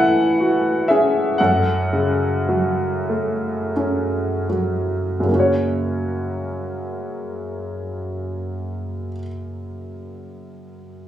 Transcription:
grand piano
Already playing: A2 E3 C#4 E4 A4 B4 E5 F#5 G#5
0.40 F#4
0.88 C#4 G#4 E5
1.38 F#2 A4 F#5
1.93 C#3
2.49 F#3
3.09 A3
3.76 C#4
4.49 F#3
5.20 F#2 C#3
5.28 A#3
5.32 C#4 F#4
5.39 C#5

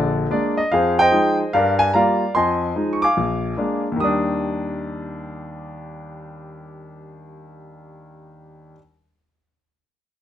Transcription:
grand piano
Already playing: A#1 D3 G#4 D5
0.30 G#3 A#3 D4 D5
0.57 D#5
0.72 F2 G#4 C5 F5
0.99 C5 D#5 G5
1.11 F3 G#3 D#4
1.53 G2 A#4 D5 F5
1.79 G#5
1.94 G3 A#3 F4 D5 F5 A#5
2.35 F2 F3 D#5 G#5 C6
2.75 F3 G#3 D#4
2.93 C#6
3.02 F5 G#5 D6
3.17 A#1
3.57 G#3 A#3 D4
3.92 D#2
3.96 D#3 G3
4.00 D4 D#6

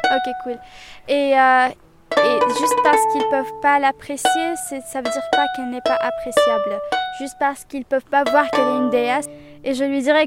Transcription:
pipa
Already playing: F#3
0.04 F#5
2.11 E5
2.17 D3 D5
2.41 B4
2.50 B4
2.56 B4
2.63 B4
2.71 B4
2.77 B4
2.85 B4
2.93 A4
3.20 A4
4.25 F#5
4.74 E5
5.05 E5
5.33 F#5
5.86 E5
6.37 D5
6.92 F#5
8.26 E5
8.53 D3 D5

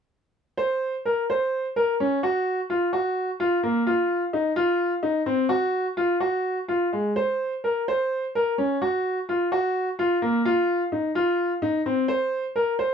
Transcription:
grand piano
0.57 C5
1.05 A#4
1.30 C5
1.76 A#4
2.00 C#4
2.23 F#4
2.70 F4
2.93 F#4
3.40 F4
3.63 A#3
3.87 F4
4.33 D#4
4.56 F4
5.03 D#4
5.26 C4
5.49 F#4
5.97 F4
6.20 F#4
6.68 F4
6.93 G#3
7.16 C5
7.64 A#4
7.88 C5
8.35 A#4
8.58 C#4
8.82 F#4
9.29 F4
9.52 F#4
9.99 F4
10.22 A#3
10.45 F4
10.92 D#4
11.15 F4
11.62 D#4
11.86 C4
12.08 C5
12.56 A#4
12.79 C5

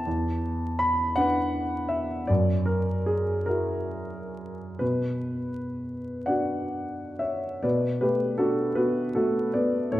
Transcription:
grand piano
Already playing: A5
0.07 E2
0.79 B5
1.16 D4 B4 F#5
1.89 E5
2.27 F#2 D5
2.65 A#4
3.06 G#4
3.46 E4 F#4 A#4
4.79 B2 B4
6.26 D4 F#4 D5 F#5
7.19 C#5 E5
7.62 B2 B4 D5
8.01 A3 G4 B4
8.38 D4 F#4 A4
8.75 B3 F#4 B4
9.15 A3 F#4 A4
9.53 B3 B4 D5
9.92 A2 A4 C#5

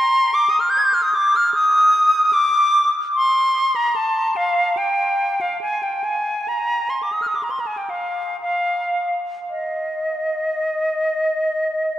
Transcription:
flute
Already playing: C6
0.34 D6
0.50 D#6
0.60 F6
0.70 G6
0.78 G#6
0.84 G6
0.94 F6
1.03 D#6
1.14 D6
1.36 F6
1.54 D#6
2.33 D6
3.16 C6
3.76 A#5
3.96 A5
4.36 F5
4.77 G5
5.41 F5
5.61 G#5
5.83 G5
6.04 G#5
6.48 A#5
6.90 C6
7.03 D6
7.12 D#6
7.22 F6
7.27 D#6
7.35 D6
7.43 A#5
7.51 C6
7.60 A#5
7.67 G#5
7.77 G5
7.90 F5
8.41 F5
9.50 D#5

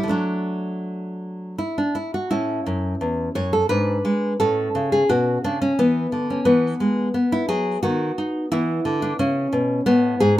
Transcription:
nylon-string guitar
0.03 D3
0.08 F#3 A3 D4
1.58 E4
1.78 D4
1.95 E4
2.14 F#4
2.31 A2 C#4 E4
2.66 F#2
3.01 E2
3.35 F#2 C#5
3.53 A4
3.69 G#2 D4 B4
4.05 G#3
4.40 A2 C#4 A4
4.75 C#3
4.92 G#4
5.09 B2 F#4
5.44 C#3 D4
5.62 C#4
5.79 E3 B3
6.12 D3
6.30 C#4
6.45 E3 B3
6.80 G#3
7.14 B3
7.32 E4
7.49 F#3 G#4
7.83 D#3 B3 F#4
8.18 D#4
8.52 E3 B3 E4
8.85 D3
9.02 D4
9.19 C#3 C#4
9.53 B2
9.86 A2 B3
10.20 G#2 G#4

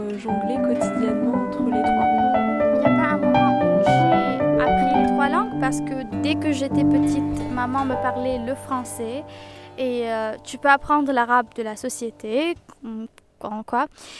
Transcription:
grand piano
0.28 G3 G5
0.42 D4
0.56 B3 D5
0.70 D4
0.81 G3 E5
0.96 B3
1.08 D4 D5
1.22 B3
1.33 G3 B4
1.47 D4
1.59 B3
1.72 D4 F#5
1.84 A3 F#5
1.98 D4 F#5
2.10 A3
2.18 F#5
2.23 C4
2.34 A3 E5
2.48 D4
2.60 A3 D5
2.73 C4
2.85 B2 E5
2.98 D4
3.10 G3
3.23 B3 D5
3.34 B2 G5
3.48 D4
3.61 F3 D5
3.74 G3
3.86 C3 F#5
3.99 E4
4.12 G3 E5
4.27 C4
4.40 D3 D5
4.54 A4
4.67 F#3 F#5
4.81 C4
4.94 G3 B3 G4 G5
5.52 D3
6.11 G2
6.71 G2 D3
7.90 B4 D5
7.94 G5

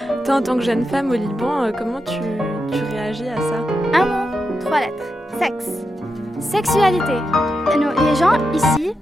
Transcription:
grand piano
Already playing: G#3 F5
0.09 A#3 D5
0.26 G#3
0.43 F#3
0.59 F3
0.75 D3
0.91 F#3
1.07 F3
1.25 D#3
1.41 F#3 A#4
1.74 F5
2.06 F3 D#5
2.39 D#3 C#5
2.57 C#3
2.72 D3 B4
3.37 D#3 A#4
3.68 F3 G#4
3.84 A#4
4.00 B3 B4
4.33 G#3 D#5
4.49 F#3
4.66 G#3 C#5
5.00 B4
5.33 A#3 A#4
5.67 F#3
6.01 A#2
6.36 D3
6.52 D#3
6.67 D#2 D#3 A#4 G5 A#5
7.00 G3 A#3 D#4 F5 F6
7.33 D#2 D#3 D#5 A#5 D#6
7.66 G3 A#3 D#4 D5 D6
7.97 D#2 D#3 C5 C6
8.30 G#3 A#3 D4
8.63 D#2 D#3 A#4 G5 A#5

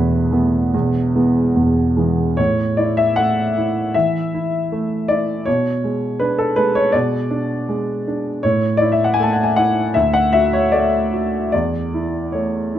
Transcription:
grand piano
Already playing: E1 E2 E3 A3 B3 E4 B4
0.31 E3 A3 B3
0.74 E1 E2
1.15 E3 G#3 B3
1.55 E1 E2
1.97 E3 G#3 B3
2.37 A2 C#5
2.77 E4 D5
2.97 E5
3.16 A3 F#5
3.58 E4
3.94 E3 E5
4.34 E4
4.72 A3
5.08 E4 D5
5.46 B2 C#5
5.84 G#3
6.20 D4 B4
6.38 A4
6.56 G#3 B4
6.75 C#5
6.92 B2 D5
7.31 D4
7.69 G#3
8.08 D4
8.43 A2 C#5
8.77 D5
8.82 E4
8.92 E5
9.04 F#5
9.14 G#5
9.20 A3 A5
9.33 F#5
9.44 G#5
9.56 E4 F#5
9.94 D2 E5
10.14 F#5
10.33 F#4 E5
10.53 C#5
10.72 A3 D5
11.13 F#4
11.52 E2 D5
11.94 E4
12.32 A3 C#5
12.75 E4

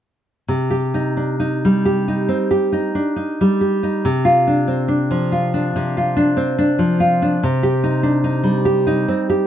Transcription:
nylon-string guitar
0.48 C3
0.70 G4
0.94 D#4
1.17 D4
1.40 D#4
1.65 G3
1.85 G4
2.08 D#4
2.29 C4
2.51 G4
2.72 D#4
2.95 D4
3.16 D#4
3.41 G3
3.61 G4
3.83 D#4
4.05 C3
4.25 F4
4.47 D4
4.68 C4
4.88 D4
5.11 F3
5.32 F4
5.54 D4
5.76 C3
5.97 F4
6.17 D4
6.37 C4
6.59 D4
6.79 F3
7.00 F4
7.22 D4
7.43 C3
7.63 G4
7.84 D#4
8.03 D4
8.24 D#4
8.44 G3
8.65 G4
8.87 D#4
9.08 C4
9.30 G4

